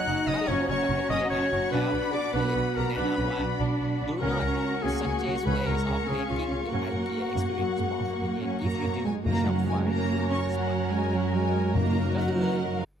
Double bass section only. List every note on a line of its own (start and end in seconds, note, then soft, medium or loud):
0.07 0.15 F#1 soft
0.28 0.36 F#1 soft
0.48 0.56 F#1 medium
0.69 0.77 F#1 soft
0.89 0.97 F#1 soft
1.11 1.19 F#1 medium
1.31 1.39 F#1 soft
1.52 1.60 F#1 soft
1.73 1.81 B1 medium
1.93 2.01 B1 soft
2.34 2.42 B1 medium
2.56 2.64 B1 soft
2.77 2.85 B1 soft
2.97 3.05 B1 medium
3.18 3.26 B1 soft
3.39 3.47 B1 soft
3.59 3.67 B1 medium
3.80 3.88 B1 soft
4.01 4.09 B1 soft
4.22 4.30 C#2 medium
4.43 4.51 C#2 soft
4.84 4.92 C#2 medium
5.05 5.13 C#2 soft
5.26 5.34 C#2 soft
5.46 5.54 C#2 medium
5.67 5.75 C#2 soft
5.88 5.96 C#2 soft
6.09 6.17 C#2 medium
6.30 6.38 C#2 soft
6.51 6.59 C#2 soft
6.72 6.80 F#2 soft
6.93 7.01 F#2 soft
7.35 7.43 F#2 medium
7.57 7.65 F#2 soft
7.78 7.86 F#2 soft
7.99 8.07 F#2 medium
8.20 8.28 F#2 soft
8.42 8.50 F#2 soft
8.62 8.70 F#2 soft
8.84 8.92 F#2 soft
9.04 9.12 F#2 soft
9.26 12.85 F#2 medium